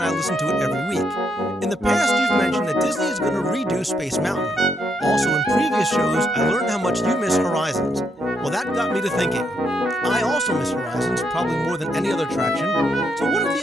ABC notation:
X:1
M:2/4
L:1/16
Q:"Swing 16ths" 1/4=132
K:F#
V:1 name="Trumpet"
c2 d4 e2 | G6 z2 | e6 d2- | d2 B2 A2 d2 |
z6 d2 | f2 e2 g2 f2 | g2 g2 d2 f2- | f2 e2 d4- |
d6 z2 | [K:B] F G F2 d2 B c | B B A2 G2 F2 | B A B2 D2 F E |
F F G2 A2 B/2 B/2 B | G A G2 e2 d2 | A B A2 f2 c2 |]
V:2 name="Euphonium"
A,2 A,2 A,2 A,2 | A,2 A,2 A,2 A,2 | B,2 B,2 B,2 B,2 | D2 D2 D2 D2 |
D2 D2 D2 D2 | A,2 A,2 A,2 A,2 | B,2 B,2 B,2 B,2 | A,2 A,2 A,2 A,2 |
A,2 A,2 A,2 A,2 | [K:B] B,2 B,2 B,2 B,2 | B,2 B,2 B,2 B,2 | B,2 B,2 B,2 B,2 |
B,2 B,2 B,2 B,2 | C2 C2 C2 C2 | C2 C2 C2 C2 |]
V:3 name="Trombone" clef=bass
F,2 F,2 F,2 F,2 | F,2 F,2 F,2 F,2 | G,2 G,2 G,2 G,2 | F,2 F,2 F,2 F,2 |
F,2 F,2 F,2 F,2 | F,2 F,2 F,2 F,2 | G,2 G,2 G,2 G,2 | F,2 F,2 F,2 F,2 |
F,2 F,2 F,2 F,2 | [K:B] D,2 D,2 D,2 D,2 | D,2 D,2 D,2 D,2 | D,2 D,2 D,2 D,2 |
D,2 D,2 D,2 D,2 | E,2 E,2 E,2 E,2 | E,2 E,2 E,2 E,2 |]
V:4 name="Tuba" clef=bass
F,,2 z2 C,,4 | F,,2 z2 =G,,4 | G,,2 z2 E,,4 | D,,2 z2 C,,4 |
B,,,2 z2 =G,,,4 | F,,,2 z2 C,,4 | G,,,2 z2 D,,4 | D,,2 z2 A,,,4 |
F,,2 z2 C,,4 | [K:B] B,,,4 F,,4 | B,,,4 F,,4 | B,,,4 F,,4 |
B,,,4 B,,,4 | C,,4 G,,,4 | C,,4 A,,,4 |]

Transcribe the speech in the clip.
I listen to it every week. In the past, you've mentioned that Disney is going to redo Space Mountain. Also, in previous shows, I learned how much you miss Horizons. Well, that got me to thinking. I also miss Horizons, probably more than any other attraction. So, what if the